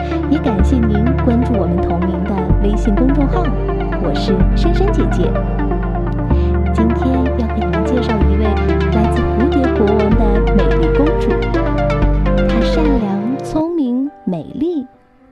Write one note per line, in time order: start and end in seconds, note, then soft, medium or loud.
0.00 0.57 D2 medium
0.00 2.46 A2 medium
0.00 6.26 D3 medium
0.00 12.97 D3 medium
0.00 2.46 F3 medium
0.00 12.97 F3 medium
0.00 8.17 D4 medium
0.00 2.46 F4 medium
0.11 0.20 E4 medium
0.23 0.35 D4 medium
0.35 0.44 F5 medium
0.47 0.52 A4 medium
0.59 2.47 D2 medium
0.59 0.64 D4 medium
0.83 0.92 F4 medium
0.95 1.00 F5 medium
1.06 1.15 E4 medium
1.18 1.24 E4 medium
1.30 1.39 F5 medium
1.42 1.48 A4 medium
1.54 1.63 D5 medium
1.78 1.87 F4 medium
1.90 1.95 F5 medium
2.02 2.11 E4 loud
2.14 2.25 D4 medium
2.26 2.35 F5 medium
2.38 2.43 A4 medium
2.49 4.38 G1 medium
2.49 6.27 A#2 medium
2.49 6.27 G3 medium
2.49 2.55 D4 medium
2.49 6.27 G4 medium
2.73 2.82 F4 medium
2.85 2.90 F5 medium
2.97 3.06 E4 medium
3.09 3.14 E4 medium
3.21 3.30 F5 medium
3.33 3.38 A#4 medium
3.45 3.54 D5 medium
3.68 3.77 F4 medium
3.80 3.86 F5 medium
3.92 4.01 E4 medium
4.04 4.15 D4 medium
4.16 4.25 F5 medium
4.28 4.33 A4 medium
4.40 6.28 G1 medium
4.40 4.45 D4 medium
4.64 4.73 F4 medium
4.76 4.81 F5 medium
4.88 4.96 E4 medium
5.00 5.05 E4 medium
5.11 5.20 F5 medium
5.23 5.29 A#4 medium
5.35 5.44 D5 medium
5.59 5.70 D4 medium
5.71 5.80 F4 medium
5.83 5.88 F4 medium
5.95 6.04 F4 medium
6.07 6.17 D4 medium
6.18 6.27 D4 medium
6.30 8.19 D2 medium
6.30 10.08 A2 medium
6.30 13.61 D3 medium
6.30 10.08 F3 medium
6.30 6.36 D4 medium
6.30 7.75 F4 loud
6.30 10.08 F4 medium
6.54 6.63 F4 medium
6.66 6.71 F5 medium
6.78 6.87 E4 medium
6.90 6.95 E4 medium
7.02 7.11 F5 medium
7.14 7.19 A4 medium
7.26 7.35 D5 medium
7.49 7.58 F4 medium
7.61 7.67 F5 medium
7.73 7.82 E4 medium
7.73 8.35 A4 medium
7.85 7.96 D4 medium
7.97 8.06 F5 medium
8.09 8.14 A4 medium
8.21 10.09 D2 medium
8.21 10.10 C4 medium
8.21 8.26 D4 medium
8.45 8.54 F4 medium
8.45 8.89 G4 medium
8.57 8.62 F5 medium
8.69 8.77 E4 medium
8.80 8.86 E4 loud
8.92 9.65 F4 medium
8.92 9.01 F5 medium
9.04 9.10 A4 medium
9.16 9.25 D5 medium
9.40 9.49 F4 medium
9.52 9.57 F5 medium
9.64 9.73 E4 loud
9.64 10.08 G4 medium
9.76 9.87 D4 medium
9.87 9.96 F5 medium
9.99 10.05 A4 medium
10.11 12.00 G1 medium
10.11 13.61 A#2 medium
10.11 13.61 G3 medium
10.11 10.17 D4 medium
10.11 13.61 D4 medium
10.11 12.00 G4 medium
10.11 11.56 A#4 loud
10.35 10.44 F4 medium
10.47 10.52 F5 medium
10.59 10.68 E4 loud
10.71 10.76 E4 medium
10.83 10.92 F5 medium
10.95 11.00 A#4 medium
11.06 11.15 D5 medium
11.30 11.39 F4 medium
11.42 11.48 F5 medium
11.54 11.63 E4 loud
11.54 12.16 D5 medium
11.66 11.77 D4 medium
11.78 11.87 F5 medium
11.90 11.95 A4 medium
12.02 12.97 G1 medium
12.02 12.07 D4 medium
12.02 13.61 F4 medium
12.26 12.35 F4 medium
12.26 12.75 C5 medium
12.38 12.43 F5 medium
12.49 12.58 E4 loud
12.61 12.67 E4 loud
12.73 12.97 A#4 medium
12.73 12.82 F5 medium
12.85 12.90 A#4 medium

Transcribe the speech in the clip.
也感谢您关注我们同名的微信公众号。我是珊珊姐姐。今天要给你们介绍一位来自蝴蝶国王的美丽公主，她善良、聪明、美丽，